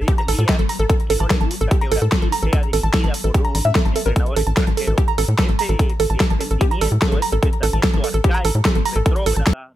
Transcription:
0.08 G4, kick, closed hi-hat
0.18 A#5, closed hi-hat
0.28 A1 A4, open hi-hat
0.39 A2 A4, closed hi-hat
0.49 A4, kick, snare, closed hi-hat
0.59 A1 A4, closed hi-hat
0.69 A#5, open hi-hat
0.79 A1 A4, closed hi-hat
0.90 A4, kick, closed hi-hat
1.00 closed hi-hat
1.10 A1 A4, open hi-hat
1.20 A1 A5, closed hi-hat
1.30 A4, kick, snare, closed hi-hat
1.41 A1 A5, closed hi-hat
1.51 open hi-hat
1.61 A1 A4, closed hi-hat
1.71 G4, kick, closed hi-hat
1.81 A#5, closed hi-hat
1.92 A1 A4, open hi-hat
2.02 A2 A4, closed hi-hat
2.12 A4, kick, snare, closed hi-hat
2.22 A1 A4, closed hi-hat
2.32 A#5, open hi-hat
2.43 A1 A4, closed hi-hat
2.53 A4, kick, closed hi-hat
2.63 closed hi-hat
2.73 A1 A4, open hi-hat
2.83 A1 A5, closed hi-hat
2.94 A4, kick, snare, closed hi-hat
3.04 A1 A5, closed hi-hat
3.14 open hi-hat
3.24 A1 A4, closed hi-hat
3.34 G4, kick, closed hi-hat
3.45 A#5, closed hi-hat
3.55 A1 A#5, open hi-hat
3.65 A2 E5, closed hi-hat
3.75 A4, kick, snare, closed hi-hat
3.85 A1 A5, closed hi-hat
3.96 A4, open hi-hat
4.06 A1 A#4, closed hi-hat
4.16 A4, kick, closed hi-hat
4.26 closed hi-hat
4.36 A1 A4, open hi-hat
4.47 A1 A5, closed hi-hat
4.57 A4, kick, snare, closed hi-hat
4.67 A1 A5, closed hi-hat
4.77 A4, open hi-hat
4.87 A1 A4, closed hi-hat
4.98 G4, kick, closed hi-hat
5.08 A#5, closed hi-hat
5.18 A1 A4, open hi-hat
5.28 A2, closed hi-hat
5.39 A4, kick, snare, closed hi-hat
5.49 A1 A4, closed hi-hat
5.59 A#5, open hi-hat
5.69 A1 A4, closed hi-hat
5.79 A4, kick, closed hi-hat
5.90 closed hi-hat
6.00 A1 A4, open hi-hat
6.10 A1 A5, closed hi-hat
6.20 A4, kick, snare, closed hi-hat
6.30 A1 A5, closed hi-hat
6.41 A4, open hi-hat
6.51 A1 A4, closed hi-hat
6.61 G4, kick, closed hi-hat
6.71 A#5, closed hi-hat
6.81 A1 A4, open hi-hat
6.92 A2, closed hi-hat
7.02 A4, kick, snare, closed hi-hat
7.12 A1 A4, closed hi-hat
7.22 A#5, open hi-hat
7.32 A1 A4, closed hi-hat
7.43 A4, kick, closed hi-hat
7.53 closed hi-hat
7.63 A1 A4, open hi-hat
7.73 A1 A5, closed hi-hat
7.83 A4, kick, snare, closed hi-hat
7.94 A1 A5, closed hi-hat
8.04 A4, open hi-hat
8.14 A1 A4, closed hi-hat
8.24 G4, kick, closed hi-hat
8.34 A#5, closed hi-hat
8.45 A1 A4, open hi-hat
8.55 A2, closed hi-hat
8.65 A4, kick, snare, closed hi-hat
8.75 A1 A4, closed hi-hat
8.85 A#5, open hi-hat
8.96 A1 A4, closed hi-hat
9.06 A4, kick, closed hi-hat
9.16 closed hi-hat
9.26 A1 A4, open hi-hat
9.36 A1 A5, closed hi-hat
9.47 A4, kick, snare, closed hi-hat

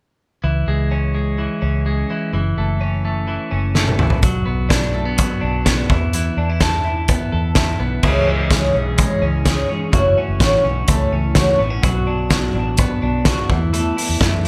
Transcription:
0.44 C#2 E3
0.67 C#2 G#3
0.91 C#4
1.15 G#3
1.38 E3
1.62 C#2 C#4
1.86 G#3
2.10 E3
2.33 F#1 E3
2.58 F#1 A3
2.81 C#4
3.05 A3
3.28 E3
3.51 F#1 C#4
3.75 A3, snare
3.88 high tom
3.99 A1 E3, mid tom
4.10 floor tom
4.23 B1 F#3, kick, closed hi-hat
4.46 B1 B3
4.69 D4, kick, snare, closed hi-hat
4.94 A3
5.06 B3
5.17 F#3, kick, closed hi-hat
5.41 B1 D4
5.65 B3, kick, snare, closed hi-hat
5.89 E2 E3, kick
6.13 E3, closed hi-hat
6.37 E2 D4
6.50 E4
6.60 A4, kick, snare, closed hi-hat
6.85 E4
7.08 B3, kick, closed hi-hat
7.32 E2 A4
7.55 E4, kick, snare, closed hi-hat
7.80 B1 B3
8.03 C#2 C#3 E3 G#3 C#4 G#4, kick, crash
8.27 E3 G#3 C#4
8.51 C#3 E3 G#3 C#4 G#4, kick, snare, closed hi-hat
8.74 B1 G#3 C#4
8.97 C#3 E3 G#3 C#4, kick, closed hi-hat
9.21 C#2 E3 G#3 C#4
9.45 C#3 E3 G#3 C#4 G#4, kick, snare, closed hi-hat
9.69 E3 G#3 C#4
9.92 F#1 F#2 C#3 E3 A3 C#4 F#4, kick, closed hi-hat
10.16 A3 C#4
10.28 F#1
10.39 A1 F#2 C#3 E3 A3 C#4 F#4, kick, snare, closed hi-hat
10.63 B1 E3 A3 C#4
10.88 C#2 C#3 E3 A3 C#4, kick, closed hi-hat
11.11 C#2 E3 A3 C#4
11.35 F#2 C#3 E3 A3 C#4 F#4, kick, snare, closed hi-hat
11.59 A1 A3 B3 C#4
11.70 C#4
11.83 B1 B2 F#3 B3 D4 F#4, kick, closed hi-hat
12.05 F#3 B3 D4
12.29 B2 F#3 B3 D4 F#4, kick, snare, closed hi-hat
12.53 A1 F#3 B3 D4
12.76 B2 F#3 B3 D4, kick, closed hi-hat
13.01 B1 F#3 B3 D4
13.25 B2 F#3 B3 D4 F#4, kick, snare, closed hi-hat
13.49 E2 E3 A3 B3 E4, kick
13.73 E3 A3 B3 E4 A4, closed hi-hat
13.96 A3 B3 E4, open hi-hat
14.09 E2
14.20 F#2 E3 A3 B3 E4 A4, kick, snare, closed hi-hat
14.44 G#2 E4

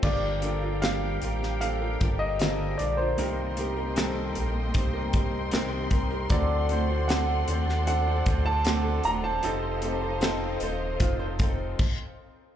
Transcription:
0.02 G1 G2 D3 F3 G3 A#3 D4 F4 G4 A#4 D5 F5 G5, kick, crash
0.42 F3 G3 A#3 D4 F4 A4 A#4, closed hi-hat
0.61 D4 F4 A#4
0.81 F3 G3 A#3 D4 F4 G4 A#4 F5, snare, closed hi-hat
1.21 A1 G3 D4 F4 A#4, closed hi-hat
1.43 snare
1.61 F3 A#3 D4 A4 F5, closed hi-hat
1.81 D4 F4 A#4
2.00 G1 G3 D4 F4 A#4, kick, closed hi-hat
2.19 D#5
2.39 D3 F3 G3 A#3 F4 G#4 A#4, snare, closed hi-hat
2.48 A4
2.78 A#1 G3 D4 F4 A#4 D5, closed hi-hat
2.97 D4 F4 A#4 C5
3.17 C2 G2 C3 D#3 G3 A#3 C4 D#4 G4 A#4 D#5 G5 C6, closed hi-hat
3.57 G3 C4 D#4 G4 A#4, closed hi-hat
3.76 G3 C4 G4 A#4
3.96 C3 D#3 G3 C4 D#4 G4 A4 A#4, snare, closed hi-hat
4.35 A#1 G3 C4 G4 A#4, closed hi-hat
4.74 C2 G3 C4 D#4 C5, kick, closed hi-hat
4.94 G3 C4 G4 A#4
5.13 G3 C4 G4 A#4, kick, closed hi-hat
5.51 C2 C3 D#3 G3 C4 D#4 G4 A#4, snare, closed hi-hat
5.91 C2 G3 C4 G4 A#4, kick, closed hi-hat
6.10 G3 C4 G4 A#4
6.30 D2 A2 D3 F#3 A3 C4 D4 F#4 A4 C5 D5 F#5, kick, closed hi-hat
6.69 F#3 A3 C4 D4 F#4 C5, closed hi-hat
6.89 C4 F#4 C5
7.08 D3 F#3 A3 C4 D4 F#4 A4 C5 F#5, snare, closed hi-hat
7.47 D#2 A3 C4 F#4 C5, closed hi-hat
7.69 snare
7.87 F#3 C4 D4 A4 F#5, closed hi-hat
8.06 C4 F#4 C5
8.26 D2 A3 C4 F#4 C5, kick, closed hi-hat
8.46 A5
8.65 D3 F#3 A3 C4 D4 F#4 A4 C5, snare, closed hi-hat
9.04 D#1 A3 C4 F#4 C5 A#5, closed hi-hat
9.24 C4 F#4 C5 A5
9.43 F1 C3 F3 C4 D#4 A4 C5 D#5 F5, closed hi-hat
9.82 F3 C4 D#4 G4 A4 C5, closed hi-hat
10.02 D#4 A4 C5
10.21 F3 C4 D#4 A4 C5, snare, closed hi-hat
10.60 D#1 C4 D#4 A4 C5, closed hi-hat
11.00 F1 F3 C4 D#4 F4, kick, closed hi-hat
11.19 D#4 A4 C5
11.39 C4 D#4 A4 C5, kick, closed hi-hat
11.79 kick, crash

